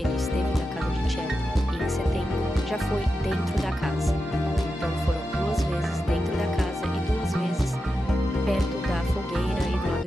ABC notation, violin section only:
X:1
M:4/4
L:1/8
Q:"Swing 16ths" 1/4=119
K:Cdor
V:1 name="Violin section"
[Gg]3 [Aa]4 [Gg]- | [Gg]6- [Gg] [Ff]- | [Ff]8 | [Gg]8 |
[cc']4- [cc'] [Aa]2 [Bb] |]